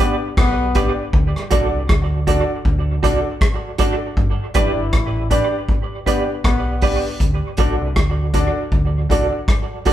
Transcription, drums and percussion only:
0.00 closed hi-hat
0.37 kick, cross-stick
0.75 kick, closed hi-hat
1.13 kick
1.36 cross-stick
1.51 kick, closed hi-hat
1.89 kick, cross-stick
2.27 kick, closed hi-hat
2.65 kick
3.03 kick, closed hi-hat
3.41 kick, cross-stick
3.78 kick, closed hi-hat
4.17 kick
4.54 kick, closed hi-hat
4.93 kick, cross-stick
5.31 kick, closed hi-hat
5.68 kick
6.06 kick, closed hi-hat
6.44 kick, cross-stick
6.81 kick, open hi-hat
7.20 kick, hi-hat pedal
7.57 kick, closed hi-hat
7.96 kick, cross-stick
8.34 kick, closed hi-hat
8.72 kick
9.10 kick, closed hi-hat
9.48 kick, cross-stick
9.85 kick, open hi-hat

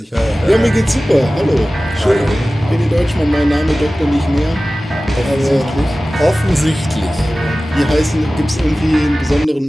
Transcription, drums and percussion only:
0.17 kick, floor tom
0.35 floor tom
0.52 mid tom
0.87 kick, snare
1.23 floor tom
1.40 floor tom
1.57 kick, floor tom
1.75 floor tom
2.10 floor tom
2.27 kick, snare, mid tom
2.62 floor tom, mid tom
2.98 kick, floor tom
3.16 floor tom
3.68 kick, snare, floor tom
4.02 floor tom
4.20 floor tom
4.37 kick, floor tom
4.90 floor tom
5.08 kick, snare
5.43 floor tom
5.61 floor tom
5.78 kick, floor tom
5.96 floor tom
6.13 mid tom
6.49 kick, snare
6.84 floor tom
7.02 floor tom
7.19 kick, floor tom
7.37 floor tom
7.71 floor tom
7.89 kick, snare, mid tom
8.25 floor tom, mid tom
8.59 kick, floor tom
8.77 floor tom
9.29 kick, snare, floor tom

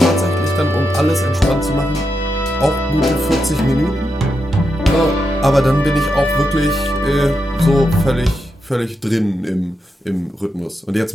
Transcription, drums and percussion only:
0.00 snare, closed hi-hat
0.46 closed hi-hat
0.94 closed hi-hat
1.42 kick, closed hi-hat
1.95 snare, closed hi-hat
2.46 closed hi-hat
3.02 snare
3.31 snare
3.59 high tom
4.21 mid tom
4.53 floor tom
4.86 kick, crash
7.59 mid tom
7.92 floor tom
8.26 kick

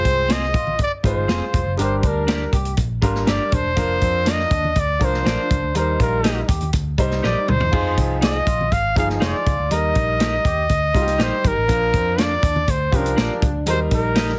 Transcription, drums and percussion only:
0.05 kick, closed hi-hat, muted conga
0.29 snare, closed hi-hat, high conga
0.42 snare
0.54 kick, closed hi-hat, muted conga
0.67 low conga
0.79 kick, closed hi-hat, muted conga
1.04 kick, closed hi-hat
1.28 snare, closed hi-hat, high conga
1.53 kick, closed hi-hat, high conga
1.78 closed hi-hat, muted conga
2.03 kick, closed hi-hat, muted conga
2.28 snare, closed hi-hat, high conga
2.53 kick, closed hi-hat
2.65 closed hi-hat
2.77 kick, closed hi-hat, muted conga
3.02 kick, closed hi-hat
3.15 snare
3.27 snare, closed hi-hat, high conga
3.52 kick, closed hi-hat, high conga
3.77 kick, closed hi-hat, muted conga
4.01 kick, closed hi-hat, muted conga
4.26 snare, closed hi-hat, high conga
4.39 snare
4.51 kick, closed hi-hat, muted conga
4.65 low conga
4.76 kick, closed hi-hat, muted conga
5.01 kick, closed hi-hat
5.14 snare
5.26 snare, closed hi-hat, high conga
5.51 kick, closed hi-hat, high conga
5.75 closed hi-hat, muted conga
6.00 kick, closed hi-hat, muted conga
6.24 snare, closed hi-hat, high conga
6.49 kick, closed hi-hat, muted conga
6.61 closed hi-hat, low conga
6.73 kick, closed hi-hat, muted conga
6.98 kick, closed hi-hat
7.11 snare
7.23 snare, high conga
7.48 mid tom, high conga
7.60 floor tom
7.73 kick, crash, muted conga
7.98 kick, closed hi-hat, muted conga
8.22 snare, closed hi-hat, high conga
8.47 kick, closed hi-hat, muted conga
8.61 low conga
8.72 kick, closed hi-hat, muted conga
8.96 kick, closed hi-hat
9.09 snare
9.22 snare, closed hi-hat, high conga
9.46 kick, closed hi-hat, high conga
9.71 closed hi-hat, muted conga
9.95 kick, closed hi-hat, muted conga
10.20 snare, closed hi-hat, high conga
10.45 kick, closed hi-hat, muted conga
10.69 kick, closed hi-hat, muted conga
10.95 kick, closed hi-hat
11.07 snare, closed hi-hat
11.19 snare, closed hi-hat, high conga
11.44 kick, closed hi-hat, high conga
11.68 kick, closed hi-hat, muted conga
11.94 kick, closed hi-hat, muted conga
12.18 snare, closed hi-hat, high conga
12.43 kick, closed hi-hat, muted conga
12.56 low conga
12.67 kick, closed hi-hat, muted conga
12.93 kick, closed hi-hat
13.06 closed hi-hat
13.18 snare, closed hi-hat, high conga
13.42 kick, closed hi-hat, high conga
13.66 closed hi-hat, muted conga
13.91 kick, closed hi-hat, muted conga
14.15 snare, closed hi-hat, high conga
14.28 snare

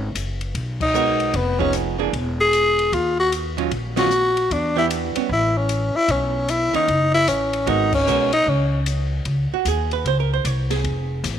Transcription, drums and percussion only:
0.15 hi-hat pedal, ride
0.41 ride
0.55 kick, ride
0.81 kick, crash
0.94 hi-hat pedal
1.20 ride
1.34 kick, ride
1.60 kick
1.73 hi-hat pedal, ride
2.13 kick, ride
2.53 hi-hat pedal, ride
2.79 ride
2.92 kick, ride
3.32 hi-hat pedal, ride
3.58 ride
3.71 kick, ride
3.97 snare, ride
4.11 hi-hat pedal
4.37 ride
4.50 kick, ride
4.91 hi-hat pedal, ride
5.16 ride
5.29 kick
5.69 hi-hat pedal, ride
6.08 kick, ride
6.49 hi-hat pedal, ride
6.74 ride
6.88 kick, ride
7.28 hi-hat pedal, ride
7.53 ride
7.67 kick, ride
7.93 kick, crash
8.07 hi-hat pedal
8.33 ride
8.46 kick
8.86 hi-hat pedal, ride
9.25 kick, ride
9.65 kick, hi-hat pedal, ride
9.91 ride
10.05 kick, ride
10.44 kick, hi-hat pedal, ride
10.70 snare, ride
10.84 kick, ride
11.24 kick, snare, hi-hat pedal, ride

